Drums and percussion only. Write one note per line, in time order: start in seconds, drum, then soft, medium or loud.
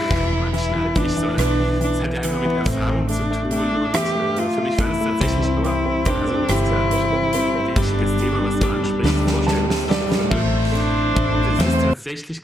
0.11 kick medium
0.11 crash medium
0.54 closed hi-hat soft
0.95 kick medium
0.95 closed hi-hat soft
1.38 cross-stick medium
1.38 closed hi-hat medium
1.81 closed hi-hat soft
2.23 closed hi-hat medium
2.66 kick medium
2.66 closed hi-hat medium
3.09 closed hi-hat soft
3.51 closed hi-hat soft
3.94 cross-stick medium
3.94 closed hi-hat medium
4.36 closed hi-hat soft
4.78 kick medium
4.78 closed hi-hat medium
5.21 kick medium
5.21 closed hi-hat medium
5.64 closed hi-hat soft
6.05 kick medium
6.05 closed hi-hat medium
6.49 cross-stick medium
6.49 closed hi-hat medium
6.91 closed hi-hat soft
7.33 closed hi-hat medium
7.76 kick loud
7.76 closed hi-hat medium
8.19 closed hi-hat soft
8.61 kick medium
8.61 closed hi-hat medium
9.05 snare soft
9.27 snare soft
9.48 snare medium
9.70 snare medium
9.91 snare medium
10.12 snare medium
10.31 kick loud
10.31 crash medium
10.75 ride soft
11.16 kick medium
11.16 ride soft
11.60 snare loud
11.60 ride medium